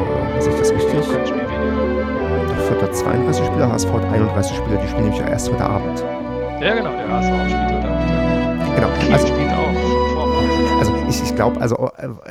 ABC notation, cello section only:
X:1
M:3/4
L:1/8
Q:1/4=77
K:Bm
V:1 name="Cello section"
A3 d =c2 | G2 F2 C2 | B,4 z2 | F,2 E,2 D,2 |
F, B,4 z |]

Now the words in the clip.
sehe ich das nee, richtig? Die haben kein Spiel weniger. Doch Fürth hat 32 Spieler, HSV hat 31 Spieler, die spielen nämlich erst heute Abend. Ja, genau, der HSV spielt heute Abend, ja. Genau. Und Kiel also, spielt auch schon vor. Ja, also ich, ich glaube, also äh,